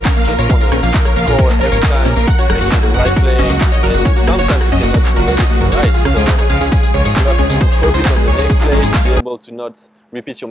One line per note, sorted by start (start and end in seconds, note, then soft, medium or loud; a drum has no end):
0.05 0.13 C#3 medium
0.05 0.13 A#3 medium
0.05 0.11 C#4 loud
0.05 0.13 F4 medium
0.05 0.14 A#4 medium
0.05 kick loud
0.05 clap loud
0.05 closed hi-hat soft
0.05 tambourine soft
0.16 0.32 C#3 medium
0.16 0.32 F3 medium
0.16 0.32 A#3 medium
0.16 0.22 A#3 medium
0.16 0.32 F4 medium
0.16 0.25 F5 medium
0.16 0.25 F5 loud
0.16 closed hi-hat soft
0.16 tambourine soft
0.27 0.37 A#1 medium
0.27 0.36 A#4 medium
0.27 0.31 A#4 medium
0.27 0.36 A#4 medium
0.27 open hi-hat loud
0.38 0.48 A#1 medium
0.38 0.46 C#3 medium
0.38 0.46 F3 medium
0.38 0.46 A#3 medium
0.38 0.46 F4 medium
0.38 0.47 A#4 medium
0.38 0.47 C#5 loud
0.38 closed hi-hat medium
0.38 tambourine medium
0.50 0.53 A#4 loud
0.50 0.58 F5 medium
0.50 kick loud
0.50 closed hi-hat medium
0.50 tambourine medium
0.61 0.76 C#3 medium
0.61 0.76 F3 medium
0.61 0.76 A#3 medium
0.61 0.76 F4 medium
0.61 0.69 F4 medium
0.61 0.69 A#4 medium
0.61 0.70 A#4 medium
0.61 closed hi-hat soft
0.61 tambourine soft
0.72 0.81 A#1 loud
0.72 0.78 C#4 loud
0.72 0.81 A#4 medium
0.72 cross-stick medium
0.72 open hi-hat loud
0.83 0.92 A#1 medium
0.83 0.91 C#3 medium
0.83 0.91 F3 medium
0.83 0.89 A#3 medium
0.83 0.91 A#3 medium
0.83 0.91 F4 medium
0.83 0.92 F5 loud
0.83 0.92 F5 medium
0.83 closed hi-hat medium
0.83 tambourine medium
0.94 1.10 C#3 medium
0.94 1.10 F3 medium
0.94 1.10 A#3 medium
0.94 1.10 F4 medium
0.94 1.03 A#4 medium
0.94 0.98 A#4 medium
0.94 1.03 A#4 medium
0.94 kick loud
0.94 clap loud
0.94 closed hi-hat medium
0.94 tambourine medium
1.05 1.14 A#4 medium
1.05 1.14 C#5 loud
1.05 cross-stick medium
1.05 closed hi-hat soft
1.05 tambourine soft
1.16 1.25 A#1 loud
1.16 1.32 C#3 medium
1.16 1.32 F3 medium
1.16 1.32 A#3 medium
1.16 1.32 F4 medium
1.16 1.20 A#4 loud
1.16 1.25 F5 loud
1.16 open hi-hat loud
1.27 1.36 A#1 medium
1.27 1.36 F4 medium
1.27 1.36 A#4 medium
1.27 closed hi-hat medium
1.27 tambourine medium
1.38 1.54 C#3 medium
1.38 1.54 F3 medium
1.38 1.54 A#3 medium
1.38 1.44 C#4 loud
1.38 1.54 F4 medium
1.38 1.47 A#4 medium
1.38 kick loud
1.38 closed hi-hat medium
1.38 tambourine medium
1.50 1.55 A#3 medium
1.50 clap soft
1.50 closed hi-hat soft
1.50 tambourine soft
1.61 1.70 A#1 medium
1.61 1.76 C#3 medium
1.61 1.76 F3 medium
1.61 1.76 A#3 medium
1.61 1.76 F4 medium
1.61 1.64 A#4 medium
1.61 1.70 A#4 medium
1.61 open hi-hat loud
1.72 1.81 G#1 medium
1.72 1.81 A#4 medium
1.72 1.80 C#5 loud
1.72 closed hi-hat medium
1.72 tambourine medium
1.83 1.91 C#3 medium
1.83 1.91 F3 medium
1.83 1.91 A#3 medium
1.83 1.91 F4 medium
1.83 1.86 A#4 loud
1.83 1.92 D#5 medium
1.83 kick loud
1.83 clap loud
1.83 closed hi-hat soft
1.83 tambourine soft
1.94 2.10 C#3 medium
1.94 2.10 F3 medium
1.94 2.10 A#3 medium
1.94 2.03 F4 medium
1.94 2.10 F4 medium
1.94 2.03 A#4 medium
1.94 closed hi-hat soft
1.94 tambourine soft
2.05 2.14 A#2 medium
2.05 2.11 C#4 loud
2.05 2.14 A#4 medium
2.05 open hi-hat loud
2.16 2.25 A#1 medium
2.16 2.24 C#3 medium
2.16 2.24 F3 medium
2.16 2.24 A#3 medium
2.16 2.22 A#3 medium
2.16 2.24 F4 medium
2.16 2.25 A#4 medium
2.16 closed hi-hat medium
2.16 tambourine medium
2.27 2.31 A#4 medium
2.27 2.36 F#5 loud
2.27 kick loud
2.27 closed hi-hat soft
2.27 tambourine medium
2.38 2.54 C#3 medium
2.38 2.54 F#3 medium
2.38 2.54 A#3 medium
2.38 2.54 F#4 medium
2.38 2.47 F#4 medium
2.38 2.47 C#5 loud
2.38 closed hi-hat soft
2.38 tambourine soft
2.50 2.59 F#1 loud
2.50 2.53 A#4 loud
2.50 2.58 F#5 loud
2.50 2.58 F#5 medium
2.50 cross-stick medium
2.50 open hi-hat loud
2.61 2.70 F#1 medium
2.61 2.69 C#3 medium
2.61 2.68 F#3 medium
2.61 2.69 A#3 medium
2.61 2.69 F#4 medium
2.61 2.70 F#4 medium
2.61 closed hi-hat medium
2.61 tambourine medium
2.72 2.87 C#3 medium
2.72 2.87 F#3 medium
2.72 2.87 A#3 medium
2.72 2.78 C#4 loud
2.72 2.81 F#4 medium
2.72 2.87 F#4 medium
2.72 2.81 F#4 medium
2.72 kick loud
2.72 clap loud
2.72 closed hi-hat medium
2.72 tambourine medium
2.83 2.89 A#3 medium
2.83 2.92 F#4 medium
2.83 cross-stick medium
2.83 closed hi-hat soft
2.83 tambourine soft
2.94 3.03 F#1 medium
2.94 3.10 C#3 medium
2.94 3.10 F#3 medium
2.94 3.10 A#3 medium
2.94 3.10 F#4 medium
2.94 2.98 A#4 medium
2.94 3.03 F#5 loud
2.94 open hi-hat loud
3.05 3.14 F#1 medium
3.05 3.14 F#4 medium
3.05 3.14 C#5 loud
3.05 closed hi-hat medium
3.05 tambourine medium
3.16 3.32 C#3 medium
3.16 3.32 F#3 medium
3.16 3.32 A#3 medium
3.16 3.32 F#4 medium
3.16 3.25 F#4 medium
3.16 3.20 A#4 loud
3.16 kick loud
3.16 closed hi-hat medium
3.16 tambourine medium
3.27 3.36 F#4 medium
3.27 closed hi-hat soft
3.27 tambourine soft
3.39 3.48 F#1 loud
3.39 3.54 C#3 medium
3.39 3.54 F#3 medium
3.39 3.54 A#3 medium
3.39 3.44 C#4 loud
3.39 3.54 F#4 medium
3.39 3.47 D#5 medium
3.39 3.47 D#5 loud
3.39 open hi-hat loud
3.50 3.59 C#2 medium
3.50 3.55 A#3 medium
3.50 3.58 F#4 medium
3.50 closed hi-hat medium
3.50 tambourine medium
3.61 3.69 F#3 medium
3.61 3.69 A#3 medium
3.61 3.69 F#4 medium
3.61 3.70 F#4 medium
3.61 3.64 A#4 medium
3.61 kick loud
3.61 clap loud
3.61 closed hi-hat soft
3.61 tambourine medium
3.72 3.88 C#3 medium
3.72 3.88 F#3 medium
3.72 3.88 A#3 medium
3.72 3.88 F#4 medium
3.72 3.80 C#5 loud
3.72 3.81 D#5 medium
3.72 3.81 D#5 loud
3.72 closed hi-hat soft
3.72 tambourine soft
3.83 3.92 F#1 medium
3.83 3.92 F#4 medium
3.83 3.86 A#4 loud
3.83 open hi-hat loud
3.94 4.03 F#1 medium
3.94 4.02 C#3 medium
3.94 4.02 F#3 medium
3.94 4.02 A#3 medium
3.94 4.03 F#4 medium
3.94 4.02 F#4 medium
3.94 4.03 F#4 medium
3.94 closed hi-hat medium
3.94 tambourine medium
4.05 4.11 C#4 loud
4.05 4.14 C#5 medium
4.05 4.14 C#5 loud
4.05 kick loud
4.05 closed hi-hat medium
4.05 tambourine medium
4.16 4.32 C#3 medium
4.16 4.32 F#3 medium
4.16 4.32 A#3 medium
4.16 4.22 A#3 medium
4.16 4.32 F#4 medium
4.16 4.25 F#4 medium
4.16 closed hi-hat soft
4.16 tambourine soft
4.27 4.37 F#1 loud
4.27 4.36 F#4 medium
4.27 4.31 A#4 medium
4.27 cross-stick medium
4.27 open hi-hat loud
4.39 4.48 F#1 medium
4.39 4.46 C#3 medium
4.39 4.46 F#3 medium
4.39 4.46 A#3 medium
4.39 4.46 F#4 medium
4.39 4.47 C#5 loud
4.39 4.47 C#5 medium
4.39 closed hi-hat medium
4.39 tambourine medium
4.50 4.65 C#3 medium
4.50 4.65 F#3 medium
4.50 4.65 A#3 medium
4.50 4.65 F#4 medium
4.50 4.58 F#4 medium
4.50 4.53 A#4 loud
4.50 kick loud
4.50 clap loud
4.50 closed hi-hat medium
4.50 tambourine medium
4.61 4.69 F#4 medium
4.61 4.70 F#4 medium
4.61 cross-stick medium
4.61 closed hi-hat soft
4.61 tambourine soft
4.72 4.81 F#1 loud
4.72 4.88 C#3 medium
4.72 4.88 F#3 medium
4.72 4.88 A#3 medium
4.72 4.78 C#4 loud
4.72 4.88 F#4 medium
4.72 4.81 D#5 medium
4.72 4.81 D#5 loud
4.72 open hi-hat loud
4.83 4.92 F#1 medium
4.83 4.89 A#3 medium
4.83 4.92 F#4 medium
4.83 closed hi-hat medium
4.83 tambourine medium
4.94 5.10 C#3 medium
4.94 5.10 F#3 medium
4.94 5.10 A#3 medium
4.94 5.03 F#4 medium
4.94 5.10 F#4 medium
4.94 4.98 A#4 medium
4.94 kick loud
4.94 closed hi-hat medium
4.94 tambourine medium
5.05 5.14 C#5 loud
5.05 clap soft
5.05 closed hi-hat soft
5.05 tambourine soft
5.16 5.25 F#1 medium
5.16 5.32 C#3 medium
5.16 5.32 F#3 medium
5.16 5.32 A#3 medium
5.16 5.32 F#4 medium
5.16 5.25 F#4 medium
5.16 5.20 A#4 loud
5.16 open hi-hat loud
5.27 5.37 C#2 medium
5.27 5.36 F#4 medium
5.27 closed hi-hat medium
5.27 tambourine medium
5.39 5.46 C#3 medium
5.39 5.46 F#3 medium
5.39 5.46 A#3 medium
5.39 5.44 C#4 loud
5.39 5.46 F#4 medium
5.39 5.47 D#5 loud
5.39 kick loud
5.39 clap loud
5.39 closed hi-hat medium
5.39 tambourine medium
5.50 5.65 C#3 medium
5.50 5.65 F#3 medium
5.50 5.55 A#3 medium
5.50 5.65 A#3 medium
5.50 5.65 F#4 medium
5.50 5.58 F#4 medium
5.50 closed hi-hat soft
5.50 tambourine soft
5.61 5.70 F#1 medium
5.61 5.70 F#4 medium
5.61 5.64 A#4 medium
5.61 open hi-hat loud
5.72 5.81 F#1 medium
5.72 5.80 C#3 medium
5.72 5.80 F#3 medium
5.72 5.80 A#3 medium
5.72 5.81 F#4 medium
5.72 5.80 F#4 medium
5.72 5.81 F#4 medium
5.72 5.80 C#5 loud
5.72 closed hi-hat medium
5.72 tambourine medium
5.83 5.86 G#4 loud
5.83 5.92 F5 loud
5.83 kick loud
5.83 closed hi-hat medium
5.83 tambourine medium
5.94 6.10 C#3 medium
5.94 6.10 F3 medium
5.94 6.10 G#3 medium
5.94 6.03 F4 medium
5.94 6.10 F4 medium
5.94 6.03 G#4 medium
5.94 closed hi-hat soft
5.94 tambourine soft
6.05 6.14 C#2 loud
6.05 6.11 C#4 loud
6.05 6.14 F5 medium
6.05 6.14 F5 loud
6.05 cross-stick medium
6.05 open hi-hat loud
6.16 6.25 C#2 medium
6.16 6.24 C#3 medium
6.16 6.24 F3 medium
6.16 6.24 G#3 medium
6.16 6.22 G#3 medium
6.16 6.24 F4 medium
6.16 6.25 G#4 medium
6.16 closed hi-hat medium
6.16 tambourine medium
6.27 6.43 C#3 medium
6.27 6.43 F3 medium
6.27 6.43 G#3 medium
6.27 6.43 F4 medium
6.27 6.31 G#4 medium
6.27 6.36 G#4 medium
6.27 kick loud
6.27 clap loud
6.27 closed hi-hat medium
6.27 tambourine medium
6.38 6.47 G#4 medium
6.38 6.47 C#5 loud
6.38 cross-stick medium
6.38 closed hi-hat soft
6.38 tambourine soft
6.50 6.59 C#2 loud
6.50 6.65 C#3 medium
6.50 6.65 F3 medium
6.50 6.65 G#3 medium
6.50 6.65 F4 medium
6.50 6.53 G#4 loud
6.50 6.58 F5 loud
6.50 6.59 F5 loud
6.50 open hi-hat loud
6.61 6.70 C#2 medium
6.61 6.69 F4 medium
6.61 6.69 G#4 medium
6.61 6.70 G#4 medium
6.61 closed hi-hat medium
6.61 tambourine medium
6.72 6.87 C#3 medium
6.72 6.88 F3 medium
6.72 6.88 G#3 medium
6.72 6.78 C#4 loud
6.72 6.88 F4 medium
6.72 6.81 G#4 medium
6.72 kick loud
6.72 closed hi-hat medium
6.72 tambourine medium
6.83 6.89 G#3 medium
6.83 6.92 G#4 medium
6.83 closed hi-hat soft
6.83 tambourine soft
6.94 7.03 C#2 loud
6.94 7.10 C#3 medium
6.94 7.10 F3 medium
6.94 7.10 G#3 medium
6.94 7.10 F4 medium
6.94 6.98 G#4 medium
6.94 7.03 C#5 loud
6.94 open hi-hat loud
7.05 7.14 G#1 medium
7.05 7.14 G#4 medium
7.05 7.14 C#5 loud
7.05 closed hi-hat medium
7.05 tambourine medium
7.16 7.24 C#3 medium
7.16 7.24 F3 medium
7.16 7.24 G#3 medium
7.16 7.24 F4 medium
7.16 7.25 G#4 medium
7.16 7.20 G#4 loud
7.16 7.25 G#4 medium
7.16 kick loud
7.16 clap loud
7.16 closed hi-hat medium
7.16 tambourine medium
7.27 7.43 C#3 medium
7.27 7.43 F3 medium
7.27 7.43 G#3 medium
7.27 7.36 F4 medium
7.27 7.43 F4 medium
7.27 7.36 C#5 loud
7.27 7.36 C#5 medium
7.27 closed hi-hat soft
7.27 tambourine soft
7.38 7.48 C#2 medium
7.38 7.44 C#4 loud
7.38 7.47 G#4 medium
7.38 open hi-hat loud
7.50 7.59 C#2 medium
7.50 7.58 C#3 medium
7.50 7.58 F3 medium
7.50 7.55 G#3 medium
7.50 7.58 G#3 medium
7.50 7.58 F4 medium
7.50 7.58 G#4 medium
7.50 closed hi-hat medium
7.50 tambourine medium
7.61 7.64 G#4 medium
7.61 7.69 C5 loud
7.61 7.70 C5 medium
7.61 kick loud
7.61 closed hi-hat medium
7.61 tambourine medium
7.72 7.87 C#3 medium
7.72 7.87 F3 medium
7.72 7.87 G#3 medium
7.72 7.87 D#4 medium
7.72 7.81 G#4 medium
7.72 7.80 C#5 loud
7.72 closed hi-hat soft
7.72 tambourine soft
7.83 7.92 C#2 loud
7.83 7.92 G#4 medium
7.83 7.86 G#4 loud
7.83 7.92 G#4 medium
7.83 cross-stick medium
7.83 open hi-hat loud
7.94 8.03 C#2 medium
7.94 8.02 C#3 medium
7.94 8.02 F3 medium
7.94 8.02 G#3 medium
7.94 8.02 D#4 medium
7.94 8.03 F4 medium
7.94 8.03 C5 medium
7.94 8.03 C5 loud
7.94 closed hi-hat medium
7.94 tambourine medium
8.05 8.21 C#3 medium
8.05 8.21 F3 medium
8.05 8.21 G#3 medium
8.05 8.11 C#4 loud
8.05 8.21 D#4 medium
8.05 8.14 G#4 medium
8.05 kick loud
8.05 clap loud
8.05 closed hi-hat medium
8.05 tambourine medium
8.16 8.22 G#3 medium
8.16 8.25 G#4 medium
8.16 cross-stick medium
8.16 closed hi-hat soft
8.16 tambourine soft
8.27 8.37 C#2 loud
8.27 8.43 C#3 medium
8.27 8.43 F3 medium
8.27 8.43 G#3 medium
8.27 8.43 D#4 medium
8.27 8.31 G#4 medium
8.27 8.36 C#5 loud
8.27 open hi-hat loud
8.39 8.48 C#2 medium
8.39 8.47 G#4 medium
8.39 8.47 C#5 loud
8.39 closed hi-hat medium
8.39 tambourine medium
8.49 8.65 C#3 medium
8.49 8.65 F3 medium
8.49 8.65 G#3 medium
8.49 8.65 D#4 medium
8.49 8.53 G#4 loud
8.49 8.58 G#4 medium
8.49 kick loud
8.49 closed hi-hat medium
8.49 tambourine medium
8.61 8.69 F4 medium
8.61 clap soft
8.61 closed hi-hat soft
8.61 tambourine soft
8.72 8.81 G#1 medium
8.72 8.88 C#3 medium
8.72 8.87 F3 medium
8.72 8.88 G#3 medium
8.72 8.78 C#4 loud
8.72 8.88 D#4 medium
8.72 8.81 G#4 medium
8.72 open hi-hat loud
8.83 8.92 G#1 medium
8.83 8.89 G#3 medium
8.83 8.92 G#4 medium
8.83 closed hi-hat medium
8.83 tambourine medium
8.94 9.02 C#3 medium
8.94 9.02 F3 medium
8.94 9.02 G#3 medium
8.94 9.02 D#4 medium
8.94 8.98 G#4 medium
8.94 9.03 F5 medium
8.94 9.03 F5 loud
8.94 kick loud
8.94 clap loud
8.94 closed hi-hat medium
8.94 tambourine medium
9.05 9.21 C#3 medium
9.05 9.21 F3 medium
9.05 9.21 G#3 medium
9.05 9.21 D#4 medium
9.05 9.14 G#4 medium
9.05 9.14 C#5 loud
9.05 closed hi-hat soft
9.05 tambourine soft
9.16 9.21 C#2 medium
9.16 9.21 G#4 medium
9.16 9.20 G#4 loud
9.16 9.21 G#4 medium
9.16 open hi-hat loud